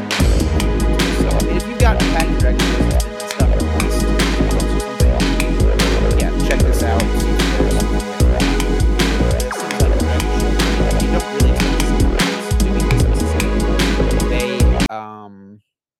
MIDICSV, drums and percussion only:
0, 0, Header, 1, 2, 480
1, 0, Start_track
1, 0, Key_signature, 5, "minor"
1, 0, Tempo, 400000
1, 240, Time_signature, 4, 2, 24, 8
1, 17833, End_track
2, 0, Start_track
2, 0, Title_t, "Drums"
2, 129, Note_on_c, 9, 38, 80
2, 239, Note_on_c, 9, 42, 82
2, 239, Note_on_c, 9, 49, 101
2, 240, Note_on_c, 9, 36, 116
2, 249, Note_off_c, 9, 38, 0
2, 359, Note_off_c, 9, 42, 0
2, 359, Note_off_c, 9, 49, 0
2, 360, Note_off_c, 9, 36, 0
2, 480, Note_on_c, 9, 42, 55
2, 600, Note_off_c, 9, 42, 0
2, 720, Note_on_c, 9, 26, 76
2, 720, Note_on_c, 9, 42, 84
2, 840, Note_off_c, 9, 26, 0
2, 840, Note_off_c, 9, 42, 0
2, 960, Note_on_c, 9, 42, 54
2, 1080, Note_off_c, 9, 42, 0
2, 1200, Note_on_c, 9, 38, 121
2, 1200, Note_on_c, 9, 39, 94
2, 1200, Note_on_c, 9, 42, 81
2, 1320, Note_off_c, 9, 38, 0
2, 1320, Note_off_c, 9, 39, 0
2, 1320, Note_off_c, 9, 42, 0
2, 1569, Note_on_c, 9, 42, 55
2, 1679, Note_off_c, 9, 42, 0
2, 1679, Note_on_c, 9, 42, 83
2, 1799, Note_off_c, 9, 42, 0
2, 1919, Note_on_c, 9, 42, 56
2, 2039, Note_off_c, 9, 42, 0
2, 2159, Note_on_c, 9, 36, 121
2, 2160, Note_on_c, 9, 42, 81
2, 2279, Note_off_c, 9, 36, 0
2, 2280, Note_off_c, 9, 42, 0
2, 2400, Note_on_c, 9, 38, 64
2, 2400, Note_on_c, 9, 42, 53
2, 2520, Note_off_c, 9, 38, 0
2, 2520, Note_off_c, 9, 42, 0
2, 2640, Note_on_c, 9, 26, 78
2, 2640, Note_on_c, 9, 42, 82
2, 2760, Note_off_c, 9, 26, 0
2, 2760, Note_off_c, 9, 42, 0
2, 2879, Note_on_c, 9, 36, 62
2, 2880, Note_on_c, 9, 42, 54
2, 2999, Note_off_c, 9, 36, 0
2, 3000, Note_off_c, 9, 42, 0
2, 3120, Note_on_c, 9, 38, 125
2, 3120, Note_on_c, 9, 39, 93
2, 3120, Note_on_c, 9, 42, 81
2, 3240, Note_off_c, 9, 38, 0
2, 3240, Note_off_c, 9, 39, 0
2, 3240, Note_off_c, 9, 42, 0
2, 3489, Note_on_c, 9, 36, 65
2, 3489, Note_on_c, 9, 42, 53
2, 3600, Note_off_c, 9, 42, 0
2, 3600, Note_on_c, 9, 42, 79
2, 3609, Note_off_c, 9, 36, 0
2, 3720, Note_off_c, 9, 42, 0
2, 3840, Note_on_c, 9, 42, 55
2, 3960, Note_off_c, 9, 42, 0
2, 3969, Note_on_c, 9, 26, 60
2, 4079, Note_on_c, 9, 36, 122
2, 4080, Note_on_c, 9, 42, 78
2, 4089, Note_off_c, 9, 26, 0
2, 4199, Note_off_c, 9, 36, 0
2, 4200, Note_off_c, 9, 42, 0
2, 4320, Note_on_c, 9, 42, 50
2, 4440, Note_off_c, 9, 42, 0
2, 4560, Note_on_c, 9, 26, 79
2, 4560, Note_on_c, 9, 42, 79
2, 4680, Note_off_c, 9, 26, 0
2, 4680, Note_off_c, 9, 42, 0
2, 4800, Note_on_c, 9, 42, 52
2, 4920, Note_off_c, 9, 42, 0
2, 5040, Note_on_c, 9, 38, 123
2, 5040, Note_on_c, 9, 39, 94
2, 5040, Note_on_c, 9, 42, 80
2, 5160, Note_off_c, 9, 38, 0
2, 5160, Note_off_c, 9, 39, 0
2, 5160, Note_off_c, 9, 42, 0
2, 5409, Note_on_c, 9, 42, 50
2, 5520, Note_off_c, 9, 42, 0
2, 5520, Note_on_c, 9, 42, 79
2, 5640, Note_off_c, 9, 42, 0
2, 5760, Note_on_c, 9, 42, 51
2, 5880, Note_off_c, 9, 42, 0
2, 5999, Note_on_c, 9, 36, 125
2, 5999, Note_on_c, 9, 42, 74
2, 6119, Note_off_c, 9, 36, 0
2, 6119, Note_off_c, 9, 42, 0
2, 6240, Note_on_c, 9, 38, 63
2, 6240, Note_on_c, 9, 42, 50
2, 6360, Note_off_c, 9, 38, 0
2, 6360, Note_off_c, 9, 42, 0
2, 6480, Note_on_c, 9, 26, 80
2, 6480, Note_on_c, 9, 42, 76
2, 6600, Note_off_c, 9, 26, 0
2, 6600, Note_off_c, 9, 42, 0
2, 6719, Note_on_c, 9, 36, 62
2, 6720, Note_on_c, 9, 42, 50
2, 6839, Note_off_c, 9, 36, 0
2, 6840, Note_off_c, 9, 42, 0
2, 6960, Note_on_c, 9, 38, 126
2, 6960, Note_on_c, 9, 39, 88
2, 6960, Note_on_c, 9, 42, 75
2, 7080, Note_off_c, 9, 38, 0
2, 7080, Note_off_c, 9, 39, 0
2, 7080, Note_off_c, 9, 42, 0
2, 7329, Note_on_c, 9, 36, 66
2, 7329, Note_on_c, 9, 42, 49
2, 7440, Note_off_c, 9, 42, 0
2, 7440, Note_on_c, 9, 42, 76
2, 7449, Note_off_c, 9, 36, 0
2, 7560, Note_off_c, 9, 42, 0
2, 7680, Note_on_c, 9, 42, 51
2, 7800, Note_off_c, 9, 42, 0
2, 7809, Note_on_c, 9, 26, 62
2, 7919, Note_on_c, 9, 36, 121
2, 7920, Note_on_c, 9, 42, 75
2, 7929, Note_off_c, 9, 26, 0
2, 8039, Note_off_c, 9, 36, 0
2, 8040, Note_off_c, 9, 42, 0
2, 8160, Note_on_c, 9, 42, 50
2, 8280, Note_off_c, 9, 42, 0
2, 8400, Note_on_c, 9, 26, 85
2, 8400, Note_on_c, 9, 42, 78
2, 8520, Note_off_c, 9, 26, 0
2, 8520, Note_off_c, 9, 42, 0
2, 8640, Note_on_c, 9, 42, 51
2, 8760, Note_off_c, 9, 42, 0
2, 8880, Note_on_c, 9, 38, 122
2, 8880, Note_on_c, 9, 39, 87
2, 8880, Note_on_c, 9, 42, 78
2, 9000, Note_off_c, 9, 38, 0
2, 9000, Note_off_c, 9, 39, 0
2, 9000, Note_off_c, 9, 42, 0
2, 9249, Note_on_c, 9, 42, 51
2, 9360, Note_off_c, 9, 42, 0
2, 9360, Note_on_c, 9, 42, 77
2, 9480, Note_off_c, 9, 42, 0
2, 9600, Note_on_c, 9, 42, 52
2, 9720, Note_off_c, 9, 42, 0
2, 9840, Note_on_c, 9, 36, 115
2, 9840, Note_on_c, 9, 42, 78
2, 9960, Note_off_c, 9, 36, 0
2, 9960, Note_off_c, 9, 42, 0
2, 10080, Note_on_c, 9, 38, 60
2, 10080, Note_on_c, 9, 42, 52
2, 10200, Note_off_c, 9, 38, 0
2, 10200, Note_off_c, 9, 42, 0
2, 10320, Note_on_c, 9, 26, 83
2, 10320, Note_on_c, 9, 42, 80
2, 10440, Note_off_c, 9, 26, 0
2, 10440, Note_off_c, 9, 42, 0
2, 10560, Note_on_c, 9, 36, 58
2, 10560, Note_on_c, 9, 42, 53
2, 10680, Note_off_c, 9, 36, 0
2, 10680, Note_off_c, 9, 42, 0
2, 10800, Note_on_c, 9, 38, 118
2, 10800, Note_on_c, 9, 39, 85
2, 10800, Note_on_c, 9, 42, 81
2, 10920, Note_off_c, 9, 38, 0
2, 10920, Note_off_c, 9, 39, 0
2, 10920, Note_off_c, 9, 42, 0
2, 11169, Note_on_c, 9, 36, 60
2, 11170, Note_on_c, 9, 42, 53
2, 11280, Note_off_c, 9, 42, 0
2, 11280, Note_on_c, 9, 42, 78
2, 11289, Note_off_c, 9, 36, 0
2, 11400, Note_off_c, 9, 42, 0
2, 11520, Note_on_c, 9, 42, 52
2, 11640, Note_off_c, 9, 42, 0
2, 11649, Note_on_c, 9, 26, 64
2, 11760, Note_on_c, 9, 36, 113
2, 11760, Note_on_c, 9, 42, 82
2, 11769, Note_off_c, 9, 26, 0
2, 11880, Note_off_c, 9, 36, 0
2, 11880, Note_off_c, 9, 42, 0
2, 11999, Note_on_c, 9, 42, 54
2, 12119, Note_off_c, 9, 42, 0
2, 12239, Note_on_c, 9, 26, 85
2, 12239, Note_on_c, 9, 42, 85
2, 12359, Note_off_c, 9, 26, 0
2, 12359, Note_off_c, 9, 42, 0
2, 12479, Note_on_c, 9, 42, 55
2, 12599, Note_off_c, 9, 42, 0
2, 12719, Note_on_c, 9, 38, 114
2, 12719, Note_on_c, 9, 39, 87
2, 12719, Note_on_c, 9, 42, 82
2, 12839, Note_off_c, 9, 38, 0
2, 12839, Note_off_c, 9, 39, 0
2, 12839, Note_off_c, 9, 42, 0
2, 13089, Note_on_c, 9, 42, 55
2, 13199, Note_off_c, 9, 42, 0
2, 13199, Note_on_c, 9, 42, 81
2, 13319, Note_off_c, 9, 42, 0
2, 13439, Note_on_c, 9, 42, 57
2, 13559, Note_off_c, 9, 42, 0
2, 13679, Note_on_c, 9, 36, 114
2, 13679, Note_on_c, 9, 42, 83
2, 13799, Note_off_c, 9, 36, 0
2, 13799, Note_off_c, 9, 42, 0
2, 13919, Note_on_c, 9, 26, 60
2, 13919, Note_on_c, 9, 38, 60
2, 13919, Note_on_c, 9, 42, 55
2, 14039, Note_off_c, 9, 26, 0
2, 14039, Note_off_c, 9, 38, 0
2, 14039, Note_off_c, 9, 42, 0
2, 14159, Note_on_c, 9, 26, 81
2, 14159, Note_on_c, 9, 42, 83
2, 14279, Note_off_c, 9, 26, 0
2, 14279, Note_off_c, 9, 42, 0
2, 14399, Note_on_c, 9, 36, 59
2, 14400, Note_on_c, 9, 42, 57
2, 14519, Note_off_c, 9, 36, 0
2, 14520, Note_off_c, 9, 42, 0
2, 14639, Note_on_c, 9, 38, 117
2, 14639, Note_on_c, 9, 39, 93
2, 14639, Note_on_c, 9, 42, 84
2, 14759, Note_off_c, 9, 38, 0
2, 14759, Note_off_c, 9, 39, 0
2, 14759, Note_off_c, 9, 42, 0
2, 15009, Note_on_c, 9, 36, 61
2, 15009, Note_on_c, 9, 42, 57
2, 15119, Note_off_c, 9, 42, 0
2, 15119, Note_on_c, 9, 42, 81
2, 15119, Note_on_c, 9, 48, 62
2, 15129, Note_off_c, 9, 36, 0
2, 15239, Note_off_c, 9, 42, 0
2, 15239, Note_off_c, 9, 48, 0
2, 15249, Note_on_c, 9, 48, 61
2, 15360, Note_on_c, 9, 42, 57
2, 15369, Note_off_c, 9, 48, 0
2, 15480, Note_off_c, 9, 42, 0
2, 15489, Note_on_c, 9, 26, 61
2, 15489, Note_on_c, 9, 45, 85
2, 15599, Note_on_c, 9, 36, 123
2, 15599, Note_on_c, 9, 42, 81
2, 15609, Note_off_c, 9, 26, 0
2, 15609, Note_off_c, 9, 45, 0
2, 15719, Note_off_c, 9, 36, 0
2, 15719, Note_off_c, 9, 42, 0
2, 15839, Note_on_c, 9, 42, 56
2, 15959, Note_off_c, 9, 42, 0
2, 16079, Note_on_c, 9, 26, 77
2, 16079, Note_on_c, 9, 42, 85
2, 16199, Note_off_c, 9, 26, 0
2, 16199, Note_off_c, 9, 42, 0
2, 16319, Note_on_c, 9, 42, 56
2, 16439, Note_off_c, 9, 42, 0
2, 16560, Note_on_c, 9, 38, 119
2, 16560, Note_on_c, 9, 39, 92
2, 16560, Note_on_c, 9, 42, 82
2, 16680, Note_off_c, 9, 38, 0
2, 16680, Note_off_c, 9, 39, 0
2, 16680, Note_off_c, 9, 42, 0
2, 16929, Note_on_c, 9, 42, 56
2, 17039, Note_off_c, 9, 42, 0
2, 17039, Note_on_c, 9, 42, 82
2, 17159, Note_off_c, 9, 42, 0
2, 17280, Note_on_c, 9, 42, 57
2, 17400, Note_off_c, 9, 42, 0
2, 17519, Note_on_c, 9, 36, 125
2, 17520, Note_on_c, 9, 42, 81
2, 17639, Note_off_c, 9, 36, 0
2, 17640, Note_off_c, 9, 42, 0
2, 17760, Note_on_c, 9, 38, 64
2, 17760, Note_on_c, 9, 42, 54
2, 17833, Note_off_c, 9, 38, 0
2, 17833, Note_off_c, 9, 42, 0
2, 17833, End_track
0, 0, End_of_file